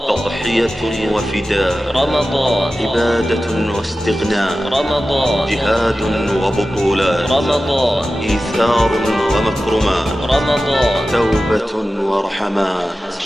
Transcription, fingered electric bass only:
0.16 0.76 G1 medium
0.80 0.91 D2 medium
0.93 1.16 G1 medium
1.19 2.16 C2 medium
2.19 2.80 B1 medium
2.84 2.94 D2 medium
2.94 3.18 D#2 medium
3.21 4.19 E2 medium
4.24 4.84 G2 medium
4.87 4.98 D2 medium
5.00 5.23 C#2 medium
5.25 6.22 C2 medium
6.26 6.86 B1 medium
6.91 7.02 D2 medium
7.03 7.26 B1 medium
7.27 8.25 E2 medium
8.29 8.52 G2 medium
8.54 8.66 G2 medium
8.68 9.26 G2 medium
9.30 9.77 C2 medium
9.81 10.27 C2 medium
10.31 10.54 B1 medium
10.56 10.68 B1 medium
10.69 11.28 B1 medium
11.33 11.58 E2 medium

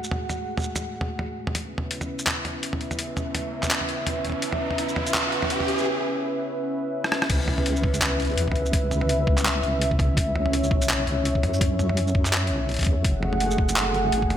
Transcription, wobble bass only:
7.30 8.01 C#2 loud
8.02 8.37 C#2 medium
8.37 8.57 E2 loud
8.55 9.62 C#2 medium
9.63 10.73 C#2 medium
10.71 11.06 B1 medium
11.07 11.45 C#2 loud
11.43 12.52 F#2 medium
12.51 12.88 B1 loud
12.87 13.03 E2 medium
13.05 13.76 F#1 loud
13.77 14.11 F#1 medium
14.12 14.32 G#1 loud
14.30 14.37 F#1 medium

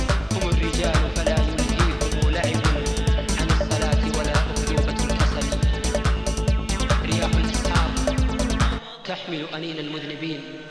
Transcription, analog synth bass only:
0.20 0.27 A1 medium
0.31 0.38 A2 loud
0.41 0.48 A1 medium
0.63 0.70 A1 medium
0.73 0.80 A1 loud
0.84 0.91 A1 medium
1.05 1.12 A1 medium
1.16 1.23 A1 loud
1.27 1.34 A1 medium
1.48 1.55 A1 medium
1.58 1.65 A1 loud
1.69 1.76 A1 medium
1.90 1.97 A1 medium
2.01 2.08 A1 loud
2.12 2.19 A1 medium
2.33 2.40 A1 medium
2.44 2.51 A2 loud
2.54 2.61 A2 medium
2.75 2.83 A1 medium
2.86 2.93 A1 loud
2.97 3.04 A1 medium
3.18 3.25 A1 medium
3.29 3.36 A1 loud
3.39 3.46 A1 medium
3.61 3.68 A1 medium
3.71 3.78 A2 loud
3.82 3.89 A1 medium
4.03 4.10 A1 medium
4.14 4.21 A1 loud
4.24 4.31 A1 medium
4.46 4.53 A1 medium
4.56 4.63 A1 loud
4.67 4.74 A1 medium
4.88 4.95 A1 medium
4.99 5.06 A1 loud
5.09 5.17 A1 medium
5.31 5.38 A1 medium
5.41 5.48 A1 loud
5.52 5.59 A1 medium
5.73 5.80 A1 medium
5.84 5.91 B1 loud
5.95 6.02 A1 medium
6.16 6.23 A1 medium
6.27 6.34 A1 loud
6.37 6.44 A1 medium
6.58 6.65 A1 medium
6.69 6.76 A1 loud
6.80 6.87 A1 loud
7.01 7.08 A1 medium
7.12 7.19 A2 loud
7.22 7.29 A1 medium
7.44 7.51 A1 medium
7.54 7.61 A1 loud
7.65 7.72 A1 loud
7.86 7.93 A1 medium
7.97 8.04 A1 loud
8.07 8.14 A1 medium
8.29 8.36 A1 medium
8.39 8.46 A1 loud
8.50 8.57 A1 medium
8.71 8.78 A1 medium

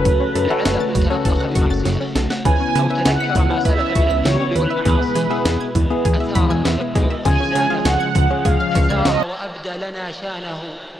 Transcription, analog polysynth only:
0.00 1.51 B4 medium
2.46 3.07 G#5 loud
3.05 3.61 F#5 loud
3.65 4.27 E5 loud
4.25 4.56 C#5 medium
4.55 6.31 B4 medium
7.25 7.87 G#5 loud
7.85 8.47 F#5 loud
8.45 9.07 F5 loud
9.05 9.23 D#5 loud

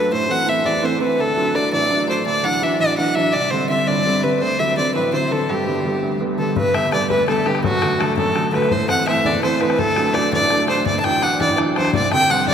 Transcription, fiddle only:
0.00 0.11 B4 medium
0.13 0.32 C5 medium
0.31 0.50 F#5 medium
0.48 0.67 E5 medium
0.66 0.86 D5 medium
0.84 1.01 C5 medium
1.02 1.21 B4 medium
1.20 1.57 A4 medium
1.55 1.72 D5 medium
1.73 2.06 D5 medium
2.09 2.25 C5 medium
2.26 2.45 D5 medium
2.44 2.65 F#5 medium
2.63 2.80 E5 medium
2.80 2.97 D5 medium
2.97 3.16 F#5 medium
3.15 3.33 E5 medium
3.32 3.52 D5 medium
3.50 3.69 C5 medium
3.69 3.89 E5 medium
3.87 4.25 D5 medium
4.23 4.43 B4 medium
4.41 4.60 C5 medium
4.59 4.76 E5 medium
4.77 4.94 D5 medium
4.94 5.11 B4 medium
5.14 5.33 C5 medium
5.31 5.50 A4 medium
5.49 6.20 G4 medium
6.39 6.55 A4 medium
6.57 6.76 B4 medium
6.74 6.92 E5 medium
6.93 7.09 D5 medium
7.10 7.27 B4 medium
7.28 7.47 A4 medium
7.46 7.63 G4 medium
7.64 8.01 F#4 medium
7.99 8.16 A4 medium
8.17 8.51 A4 medium
8.54 8.73 B4 medium
8.72 8.88 C5 medium
8.89 9.06 F#5 medium
9.07 9.27 E5 medium
9.25 9.43 D5 medium
9.43 9.62 C5 medium
9.60 9.80 B4 medium
9.78 10.15 A4 medium
10.14 10.32 D5 medium
10.33 10.66 D5 medium
10.69 10.85 C5 medium
10.86 10.99 D5 medium
11.00 11.05 A5 medium
11.04 11.24 G5 medium
11.22 11.40 F#5 medium
11.41 11.57 D5 medium
11.78 11.93 C5 medium
11.95 12.11 D5 medium
12.13 12.32 G5 loud
12.30 12.47 F#5 medium
12.48 12.53 D5 medium

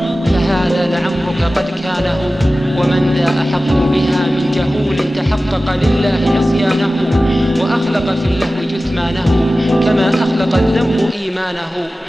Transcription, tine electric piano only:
0.00 0.26 E3 medium
0.00 0.28 G3 medium
0.00 0.27 A3 medium
0.00 0.17 B3 medium
0.00 0.29 C4 medium
0.00 0.18 E4 medium
0.00 0.30 G4 medium
0.26 1.75 E3 medium
0.26 1.76 G3 medium
0.26 1.76 A3 medium
0.26 1.77 C4 medium
0.30 1.78 G4 medium
2.40 2.78 D3 medium
2.40 2.79 A3 medium
2.40 2.79 B3 medium
2.40 2.80 C#4 medium
2.45 2.81 F#4 medium
2.82 3.59 D3 medium
2.82 3.59 A3 medium
2.82 3.60 B3 medium
2.82 3.60 C#4 medium
2.86 3.61 F#4 medium
3.67 5.18 A3 medium
3.67 5.19 B3 medium
3.67 5.19 C#4 medium
3.67 5.17 D4 medium
3.71 5.20 F#4 medium
5.82 6.21 E3 medium
5.82 6.21 A3 medium
5.82 6.22 B3 medium
5.82 6.22 C4 medium
5.86 6.23 G4 medium
6.23 7.01 E3 medium
6.23 7.01 A3 medium
6.23 7.02 B3 medium
6.23 7.02 C4 medium
6.27 7.03 G4 medium
7.10 8.61 E3 medium
7.10 8.61 A3 medium
7.10 8.62 B3 medium
7.10 8.62 C4 medium
7.15 8.63 G4 medium
9.25 9.64 E3 medium
9.25 9.64 A3 medium
9.25 9.65 B3 medium
9.25 9.65 C4 medium
9.30 9.66 G4 medium
9.67 10.44 E3 medium
9.67 10.45 A3 medium
9.67 10.45 B3 medium
9.67 10.46 C4 medium
9.72 10.47 G4 medium
10.53 11.12 E3 medium
10.53 11.12 A3 medium
10.53 11.12 B3 medium
10.53 11.12 C4 medium
10.57 11.12 A4 loud

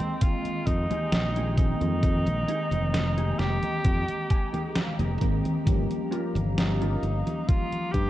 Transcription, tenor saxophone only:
0.00 0.23 C4 medium
0.22 0.68 F4 loud
0.66 1.57 D#4 loud
1.58 3.41 D#4 loud
3.40 5.21 G4 loud
6.58 7.50 D#4 medium
7.48 7.94 F4 loud
7.92 8.10 G4 loud

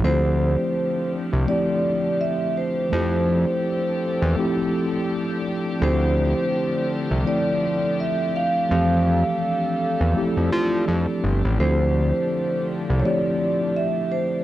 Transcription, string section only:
0.02 2.89 D3 medium
0.02 2.89 F3 medium
0.02 2.89 A3 medium
0.02 14.44 C4 medium
0.02 14.44 D4 medium
0.02 14.44 G4 medium
2.93 5.79 F3 medium
2.93 5.79 A4 medium
5.81 8.68 D3 medium
5.81 8.68 F3 medium
5.81 8.68 A3 medium
8.70 11.57 G3 medium
8.70 11.57 A4 medium
11.60 14.44 D3 medium
11.60 14.44 F3 medium
11.60 14.44 A3 medium

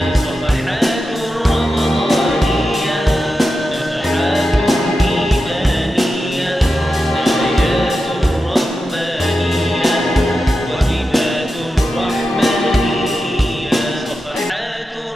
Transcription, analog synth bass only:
0.00 0.10 F2 medium
0.49 0.75 C2 medium
1.45 1.98 D#2 loud
2.28 2.34 A#1 medium
2.42 2.68 A#1 medium
3.07 3.33 D#2 medium
4.04 4.56 F2 loud
4.86 4.92 F2 medium
5.00 5.26 F2 medium
5.65 5.91 C2 medium
6.62 7.14 D#2 loud
7.44 7.50 A#1 medium
7.58 7.85 A#1 medium
8.23 8.49 D#2 medium
9.20 9.72 F2 loud
10.02 10.08 F2 soft
10.16 10.43 F2 medium
10.81 11.07 C2 medium

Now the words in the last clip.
صفحات رمضانية نفحات إيمانية. وهبات رحمانية صفحات